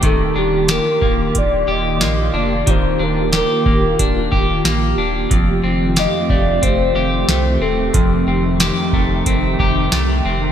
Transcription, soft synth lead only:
X:1
M:4/4
L:1/8
Q:1/4=91
K:Fmix
V:1 name="Soft synth lead"
A G B2 d e2 d | c B B3 z3 | z2 e d c3 A- | A z6 z |]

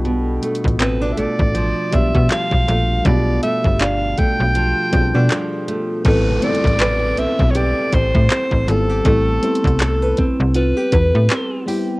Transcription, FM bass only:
X:1
M:4/4
L:1/16
Q:"Swing 16ths" 1/4=80
K:Am
V:1 name="FM bass" clef=bass
B,,,2 z A,,,3 A,,, A,,,2 z B,,, B,, z B,,, _B,,,2 | B,,,2 z G,,,3 B,,, B,,,2 z B,,, B,, z4 | A,,,2 z A,,,3 B,,, B,,,2 z A,,, A,, z A,,, ^G,,,2 | A,,,2 z C,,3 C,, C,,2 z E,, A,, z4 |]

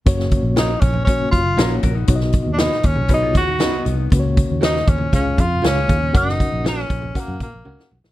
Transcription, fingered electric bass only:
X:1
M:4/4
L:1/16
Q:1/4=118
K:F#
V:1 name="Fingered electric bass" clef=bass
F,,,3 A,,,3 A,,,4 F,,,2 A,,,2 A,,,2 | B,,,3 D,,2 z D,, B,,,3 D,,2 C,,2 ^B,,,2 | C,,3 D,,3 D,,2 C,,2 E,,2 C,,2 D,,2 | F,,,3 A,,,3 A,,,2 z F,, A,, A,,, C,, z B,,, A,,, |]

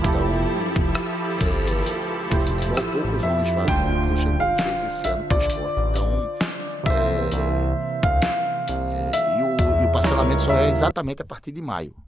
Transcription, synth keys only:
X:1
M:4/4
L:1/8
Q:"Swing 16ths" 1/4=66
K:Dm
V:1 name="Synth keys"
[F,EGA]4- [F,EGA] [F,EGc]3 | [D,DFc]6- [D,DFc] [C,E,B,c]- | [C,E,B,c]6 [^C,G,E^A]2 |]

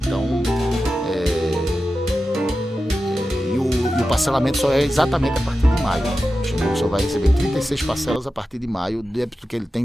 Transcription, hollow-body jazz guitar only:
X:1
M:4/4
L:1/8
Q:"Swing" 1/4=147
K:C
V:1 name="Hollow-body jazz guitar"
z2 [_B,EA] z [B,EA] z3 | z3 [_E,A,D] z4 | z3 [^D,A,C] z4 | z [_B,EA] z [B,EA] z4 |
[E,B,DG] z6 [D,A,C^E] |]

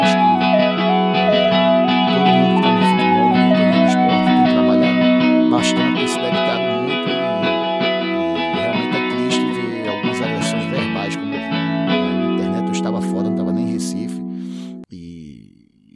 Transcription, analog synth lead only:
X:1
M:4/4
L:1/8
Q:1/4=162
K:E
V:1 name="Analog synth lead"
g2 f d e f2 d | e2 f4 a2 | g g f d e f2 f | d2 d4- d z |
z8 | z8 | z8 | z8 |
z8 | z8 |]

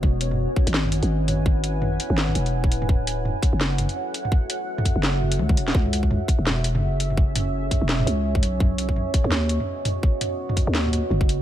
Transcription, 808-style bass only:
X:1
M:4/4
L:1/16
Q:"Swing 16ths" 1/4=168
K:C#m
V:1 name="808-style bass" clef=bass
E,,,4- E,,, z2 G,,,4 G,,,4- G,,,- | G,,,6 z G,,,3 E,,,4 =D,,,2- | =D,,,4- D,,, z2 F,,,4 z4 z | z6 z F,,,4- F,,, =D,,2 E,,,2 |
C,,4- C,, z2 E,,,4 F,,,4- F,,,- | F,,,6 z E,,,3 C,,4 B,,,2- | B,,,4- B,,, z2 D,,4 z4 z | z6 z D,,4 z F,,,4 |]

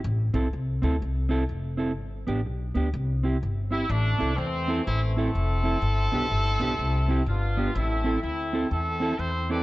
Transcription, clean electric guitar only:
X:1
M:4/4
L:1/8
Q:"Swing" 1/4=125
K:Am
V:1 name="Clean electric guitar"
z [CEA] z [CEA] z [CEA] z [CEA] | z [B,DG] z [B,DG] z [CEG] z [CEG] | z [CEA] z [CEA] z [CEA] z [CEA] | z [B,DG] z [B,DG] z [CEG] z [B,DG] |
z [CEA] z [CEA] z [CEA] z [CEA] |]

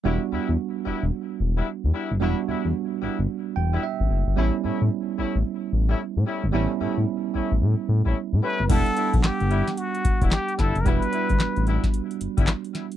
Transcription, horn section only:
X:1
M:4/4
L:1/16
Q:"Swing 16ths" 1/4=111
K:Edor
V:1 name="Horn section"
[G,B,DE] z [G,B,DE] z3 [G,B,DE] z4 [G,B,DE] z2 [G,B,DE] z | [G,B,DE] z [G,B,DE] z3 [G,B,DE] z4 [G,B,DE] z4 | [G,A,CE] z [G,A,CE] z3 [G,A,CE] z4 [G,A,CE] z2 [G,A,CE] z | [G,A,CE] z [G,A,CE] z3 [G,A,CE] z4 [G,A,CE] z2 [G,A,CE] z |
[G,B,DE] z [G,B,DE] z3 [G,B,DE] z4 [G,B,DE] z2 [G,B,DE] z | [G,B,DE] z [G,B,DE] z3 [G,B,DE] z4 [G,B,DE] z4 |]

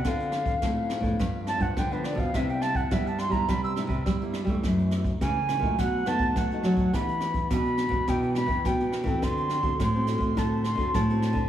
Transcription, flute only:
X:1
M:4/4
L:1/16
Q:1/4=105
K:Em
V:1 name="Flute"
=f6 z4 a ^f g B d =f | e g a f e a c' ^a b e' z6 | z4 ^g4 f2 a2 f4 | b4 b4 g2 b2 g4 |
c'4 c'4 a2 c'2 a4 |]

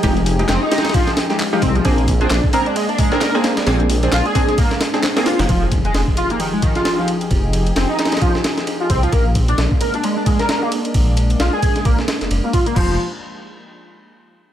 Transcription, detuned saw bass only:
X:1
M:4/4
L:1/16
Q:"Swing 16ths" 1/4=132
K:Fdor
V:1 name="Detuned saw bass" clef=bass
F,,,4 F,,, z8 z C,, z | B,,,4 B,,, z8 z3 | B,,,4 B,,, z8 z2 F,,, | F,,,4 F,,, z8 z3 |
F,,,4 F,,, z8 z C,, z | B,,,4 B,,, z8 z3 | B,,,4 B,,, z3 B,,, z2 F,,, F,,, z3 | F,,,2 z12 z2 |]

